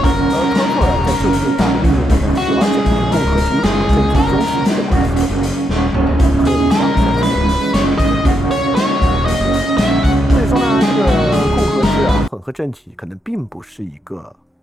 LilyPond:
<<
  \new Staff \with { instrumentName = "Lead electric guitar" } { \time 4/4 \key cis \dorian \tempo 4 = 117 ais'2.~ ais'8 r8 | r8 fis'8 gis'4 ais'4 gis'4 | ais'4 r2. | r8 gis'8 ais'4 b'4 cis''8 dis''8 |
r8 cis''8 cis''4 dis''4 e''8 fis''8 | r8 fis'8 gis'8 fis'8 gis'4 ais'8 b'8 | }
  \new Staff \with { instrumentName = "String section" } { \clef bass \time 4/4 \key cis \dorian << { cis'1~ | cis'1 | cis'1~ | cis'1 |
cis'1~ | cis'1 | } \\ { <fis ais>1 | <e gis>1 | <fis ais>1 | <e gis>1 |
<fis ais>1 | <e gis>1 | } >> }
  \new Staff \with { instrumentName = "Clean electric guitar" } { \clef bass \time 4/4 \key cis \dorian <fis, cis fis ais cis' fis'>4. <fis, cis fis ais cis' fis'>4. <fis, cis fis ais cis' fis'>4 | <cis, gis, cis gis e'>4. <cis, gis, cis gis e'>4. <cis, gis, cis gis e'>4 | <fis, cis fis ais cis' fis'>4. <fis, cis fis ais cis' fis'>4. <fis, cis fis ais cis' fis'>4 | <cis, gis, cis gis e'>4. <cis, gis, cis gis e'>4. <cis, cis gis e'>4 |
<fis, cis fis ais cis' fis'>4. <fis, cis fis ais cis' fis'>4. <fis, cis fis ais cis' fis'>4 | <cis, gis, cis gis e'>4. <cis, gis, cis gis e'>4. <cis, gis, cis gis e'>4 | }
  \new Staff \with { instrumentName = "Fingered electric bass" } { \clef bass \time 4/4 \key cis \dorian fis,,8 r4 dis,,8. fis,,8 r16 ais,,8 cis,8 | cis,,8 r4 ais,,8. cis,,8 r16 fis,,8 cis,8 | fis,,8 r4 dis,,8. fis,,8 r16 dis,,8 cis,,8 | cis,,8 r4 ais,,8. cis,,8 r16 fis,,8 gis,,8 |
fis,,8 r4 dis,,8. fis,,8 r16 ais,,8 cis,8 | cis,,8 r4 ais,,8. cis,,8 r16 fis,,8 gis,,8 | }
  \new DrumStaff \with { instrumentName = "Drums" } \drummode { \time 4/4 <hh bd>8 <hh sn>8 <hh sn>8 <hh bd>8 hh8 hh8 <hh sn>8 <hh bd>8 | <hh bd>8 hh8 <hh sn>8 <hh bd>8 hh8 hh8 <hh sn>8 <hh bd>8 | <hh bd>8 <hh sn>8 <hh sn>8 <hh bd>8 hh8 hh8 sn8 toml16 tomfh16 | <hh bd>8 hh8 <hh sn>8 <hh bd>8 hh8 hh8 <hh sn>8 <hh bd>8 |
<hh bd>8 hh8 <hh sn>8 <hh bd>8 hh8 hh8 <hh sn>8 <hh bd>8 | <hh bd>8 hh8 <hh sn>8 <hh bd>8 hh8 hh8 <hh sn>8 <hh bd>8 | }
>>